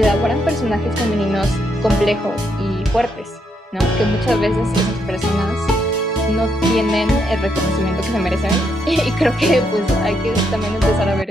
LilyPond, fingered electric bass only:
\new Staff \with { instrumentName = "Fingered electric bass" } { \clef bass \time 4/4 \key a \major \tempo 4 = 64 e,8. e,8. b,,8. r16 a,,8 r4 | a,,8. b,,8. e,8. r16 cis,4 cis,8 | d,8. d,8. a,,8. r16 gis,,8 fis,,8 e,8 | }